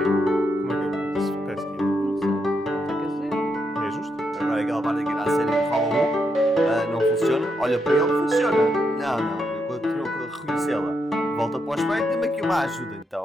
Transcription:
<<
  \new Staff \with { instrumentName = "Balafon" } { \time 12/8 \key d \major \tempo 4. = 92 r1. | r1. | r8 d''8 e''8 d''4 cis''8 b'4 a'8 g'4 b'8 | a'4 b'8 a'2 r2 r8 |
r1. | }
  \new Staff \with { instrumentName = "Kora" } { \time 12/8 \key d \major fis'16 r16 a'4. e''4. d''4. r8 g'8~ | g'8 e'4. b'4. a'4. r8 d'8 | a'8 d'4 a'8 g'4 e'8 cis''4. b'4 | a'8 d'4 a'8 g'4 e'8 cis''4. b'4 |
a'4. a'4. e'8 cis''4. b'4 | }
  \new Staff \with { instrumentName = "Kora" } { \clef bass \time 12/8 \key d \major g,4 r8 d4 g4 r8 g,4 g,4 | d4 r8 a4 d'4 r8 d4 d4 | d4 r8 a4 r8 e4 r8 e4 r8 | d4 r8 a4 r8 e4 r8 e4 r8 |
d4 r8 a4 r8 e4 r8 e4 r8 | }
>>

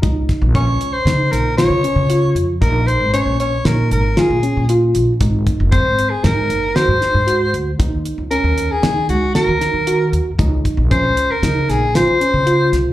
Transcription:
<<
  \new Staff \with { instrumentName = "Soprano saxophone" } { \time 5/4 \key des \major \tempo 4 = 116 r4 des''8. c''8. bes'8 des''4. r8 | bes'8 c''8 des''8 des''8 bes'8 bes'8 aes'4 r4 | r4 c''8. aes'16 bes'4 c''4. r8 | r4 bes'8. aes'8. ges'8 bes'4. r8 |
r4 c''8. bes'8. aes'8 c''4. r8 | }
  \new Staff \with { instrumentName = "Tine electric piano" } { \time 5/4 \key des \major ees'4 des'4 ees'4 f'8 des'8 f'4 | ees'4 des'4 ees'4 f'8 des'8 f'4 | ees'4 c'4 ees'4 ges'8 ees'8 ges'4 | ees'4 des'4 ees'4 ges'8 ees'8 ges'4 |
ees'4 des'4 ees'4 f'8 des'8 f'4 | }
  \new Staff \with { instrumentName = "Upright bass" } { \clef bass \time 5/4 \key des \major des,8 r16 bes,,8 des,8 r16 des8 bes,,8 r16 des16 r16 des8. f,8 | bes,,8 r16 aes,,8 bes,,8 r16 bes,8 aes,,8 r16 bes,16 r16 bes,8. bes,,8 | aes,,8 r16 ges,,8 aes,,8 r16 aes,8 ges,,8 r16 aes,16 r16 aes,8. d,8 | ees,8 r16 des,8 ees,8 r16 ees8 des,8 r16 ees16 r16 ees8. ees,8 |
des,8 r16 bes,,8 des,8 r16 des8 bes,,8 r16 des16 r16 des8. c,8 | }
  \new DrumStaff \with { instrumentName = "Drums" } \drummode { \time 5/4 <hh bd>8 <hh bd sn>8 <hh bd>8 hh8 <hh sn>8 <hh sn>8 <hh sn>8 hh8 hh8 hh8 | <hh bd>8 hh8 hh8 hh8 <hh sn>8 hh8 <hh sn>8 hh8 hh8 hh8 | <hh bd>8 <hh bd>8 <hh bd>8 hh8 <hh sn>8 hh8 <hh sn>8 <hh sn>8 hh8 hh8 | <hh bd>8 hh8 hh8 hh8 <hh sn>8 hh8 <hh sn>8 <hh sn>8 hh8 hh8 |
<hh bd>8 <hh bd>8 <hh bd>8 hh8 <hh sn>8 <hh sn>8 <hh sn>8 hh8 hh8 <hh sn>8 | }
>>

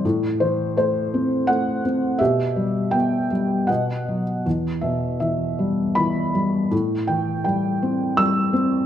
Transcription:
<<
  \new Staff \with { instrumentName = "Felt piano" } { \time 3/4 \key e \minor \tempo 4 = 82 << { r8 c''8 c''4 fis''4 | e''4 g''4 fis''8. r16 | r8 e''8 e''4 b''4 | r8 g''8 g''4 e'''4 | } \\ { r2. | g'4. r8 dis''4 | r2. | r2. | } >> }
  \new Staff \with { instrumentName = "Felt piano" } { \clef bass \time 3/4 \key e \minor a,8 e8 a8 c'8 a8 c'8 | b,8 g8 b8 g8 b,8 fis8 | e,8 b,8 e8 g8 e8 g8 | a,8 e8 g8 c'8 g8 c'8 | }
>>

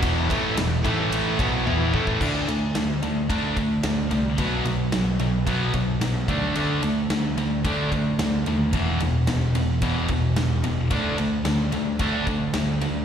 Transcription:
<<
  \new Staff \with { instrumentName = "Tonewheel organ" } { \time 4/4 \key d \mixolydian \tempo 4 = 110 << { <b' g''>4. <a' a''>4 <b' g''>4. | r1 | r1 | r1 |
r1 | r1 | } \\ { e'1 | r1 | r1 | r1 |
r1 | r1 | } >> }
  \new Staff \with { instrumentName = "Distorted electric guitar" } { \clef bass \time 4/4 \key d \mixolydian <e, b, e>8 <a, e a>8 <e, b,>8 <a, e a>4 <b, fis b>8 <e b e'>8 <a, e a>8 | r1 | r1 | r1 |
r1 | r1 | }
  \new Staff \with { instrumentName = "Distorted electric guitar" } { \clef bass \time 4/4 \key d \mixolydian <e, b, e>8 <a, e a>8 <e, b,>8 <a, e a>4 <b, fis b>8 <e b e'>8 <a, e a>8 | <d a d'>8 <d a>8 <d a>8 <d a>8 <d a d'>8 <d a>8 <d a>8 <d a>8 | <b, fis b>8 <b, fis>8 <b, fis>8 <b, fis>8 <b, fis b>8 <b, fis>8 <b, fis>8 <d a d'>8 | <d a d'>8 <d a>8 <d a>8 <d a>8 <d a d'>8 <d a>8 <d a>8 <d a>8 |
<e, b, e>8 <e, b,>8 <e, b,>8 <e, b,>8 <e, b, e>8 <e, b,>8 <e, b,>8 <e, b,>8 | <d a d'>8 <d a>8 <d a>8 <d a>8 <d a d'>8 <d a>8 <d a>8 <d a>8 | }
  \new Staff \with { instrumentName = "Distorted electric guitar" } { \clef bass \time 4/4 \key d \mixolydian <e, b, e>8 <a, e a>8 <e, b,>8 <a, e a>4 <b, fis b>8 <e b e'>8 <a, e a>8 | <d a d'>8 <d a>8 <d a>8 <d a>8 <d a d'>8 <d a>8 <d a>8 <d a>8 | <b, fis b>8 <b, fis>8 <b, fis>8 <b, fis>8 <b, fis b>8 <b, fis>8 <b, fis>8 <d a d'>8 | <d a d'>8 <d a>8 <d a>8 <d a>8 <d a d'>8 <d a>8 <d a>8 <d a>8 |
<e, b, e>8 <e, b,>8 <e, b,>8 <e, b,>8 <e, b, e>8 <e, b,>8 <e, b,>8 <e, b,>8 | <d a d'>8 <d a>8 <d a>8 <d a>8 <d a d'>8 <d a>8 <d a>8 <d a>8 | }
  \new Staff \with { instrumentName = "Picked electric bass" } { \clef bass \time 4/4 \key d \mixolydian e,,8 a,,8 e,,8 a,,4 b,,8 e,8 a,,8 | d,8 d,8 d,8 d,8 d,4 d,8 c,8 | b,,8 b,,8 b,,8 b,,8 b,,8 b,,8 b,,8 d,8 | d,8 d,8 d,8 d,8 d,4 d,8 dis,8 |
e,,8 e,,8 e,,8 e,,8 e,,8 e,,8 e,,8 e,,8 | d,8 d,8 d,8 d,8 d,4 d,8 d,8 | }
  \new DrumStaff \with { instrumentName = "Drums" } \drummode { \time 4/4 <bd cymr>8 <bd cymr>8 <cymr sn>8 <bd cymr>8 cymr8 <bd cymr>8 tommh8 bd16 bd16 | <cymc bd>8 cymr8 <cymr sn>8 cymr8 <bd cymr>8 <bd cymr>8 <cymr sn>8 cymr8 | <bd cymr>8 cymr8 <cymr sn>8 cymr8 <bd cymr>8 <bd cymr>8 <cymr sn>8 <bd cymr>8 | cymr8 cymr8 <cymr sn>8 cymr8 <bd cymr>8 <bd cymr>8 <cymr sn>8 cymr8 |
<bd cymr>8 cymr8 <cymr sn>8 cymr8 <bd cymr>8 <bd cymr>8 <cymr sn>8 cymr8 | <bd cymr>8 cymr8 <cymr sn>8 cymr8 <bd cymr>8 <bd cymr>8 <cymr sn>8 cymr8 | }
>>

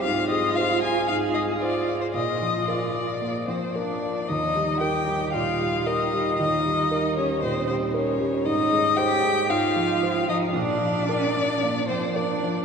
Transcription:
<<
  \new Staff \with { instrumentName = "Violin" } { \time 4/4 \key ees \major \tempo 4 = 114 f''8 ees''8 f''8 aes''8 f''8 ees''8 d''8. c''16 | ees''4 d''4. c''8 d''4 | ees''4 g''4 f''4 ees''4 | ees''4. des''8 c''8 c''8 des''4 |
ees''4 g''4 f''4. ees''8 | d''2~ d''8 c''8 d''4 | }
  \new Staff \with { instrumentName = "Cello" } { \time 4/4 \key ees \major f'2 aes'4 f'4 | f'2~ f'8 c'8 d'4 | ees'4 g'4 f'4 ees'4 | ees'4. des'8 c'8 c'8 des'4 |
ees'4 g'4 f'4. ees'8 | d'2~ d'8 c'8 d'4 | }
  \new Staff \with { instrumentName = "Grand piano" } { \clef bass \time 4/4 \key ees \major aes,8 aes8 c''8 f'8 aes,8 aes8 c''8 f'8 | bes,8 f8 bes'8 f'8 bes8 f8 bes'8 f'8 | ees,8 g8 bes'8 g8 bes,8 g8 bes'8 g8 | ees,8 g8 bes'8 g8 bes,8 g8 bes'8 g8 |
aes,8 aes8 c''8 aes8 aes,8 f8 c''8 f8 | bes,8 f8 bes'8 f8 bes8 f8 bes'8 f8 | }
>>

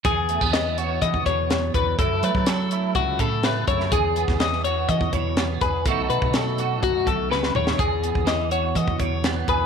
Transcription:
<<
  \new Staff \with { instrumentName = "Clean electric guitar" } { \time 4/4 \key e \major \tempo 4 = 124 gis'4 dis''8 cis''8 dis''8 cis''4 b'8 | a'8 b'8 a'4 fis'8 a'8 b'8 cis''8 | gis'4 dis''8 cis''8 dis''8 cis''4 b'8 | a'8 b'8 a'4 fis'8 a'8 b'8 cis''8 |
gis'4 dis''8 cis''8 dis''8 cis''4 b'8 | }
  \new Staff \with { instrumentName = "Clean electric guitar" } { \time 4/4 \key e \major << { gis'8 a16 b8. fis'2~ fis'8 | e'8 a4 e'4. a8 e'8 | gis'8 b4 fis'4. b8 gis'8 | <fis a dis' fis'>8 a4 fis'2~ fis'8 |
gis'8 b4 fis'4. b8 gis'8 | } \\ { e,4 e4. b,4 e,8 | fis,4 fis4. cis4. | e,4 e4. b,4. | b,4 fis4. fis,8 cis8 dis8 |
e,4 e4. b,4. | } >> }
  \new Staff \with { instrumentName = "Fingered electric bass" } { \clef bass \time 4/4 \key e \major e,8. e,4~ e,16 e16 e,16 e,4 e,8 | fis,8 fis16 fis4~ fis16 cis,8 a,4 fis,8 | e,8. e,4~ e,16 e16 e,16 e,4 e,8 | b,,8 b,16 b,4~ b,16 fis,8 b,,8 cis,8 dis,8 |
e,8. e,4~ e,16 e16 e,16 e,4 e,8 | }
  \new DrumStaff \with { instrumentName = "Drums" } \drummode { \time 4/4 <hh bd>8 hh16 bd16 <hh sn>8 hh8 <hh bd>16 bd16 <hh bd>8 <hh sn>8 <hh bd>8 | <hh bd>8 hh16 bd16 <hh sn>8 hh8 <hh bd>8 <hh bd>8 <hh sn>8 <hh bd>16 sn16 | <hh bd>8 hh16 <bd sn>16 <hh sn>16 sn16 hh8 <hh bd>16 bd16 <hh bd>8 <hh sn>8 <hh bd>8 | <hh bd>8 hh16 bd16 <hh sn>8 hh8 <hh bd>8 <hh bd>8 sn16 sn16 toml16 sn16 |
<hh bd>8 hh16 bd16 <hh sn>8 hh8 <hh bd>16 bd16 <hh bd>8 <hh sn>8 <hh bd>8 | }
>>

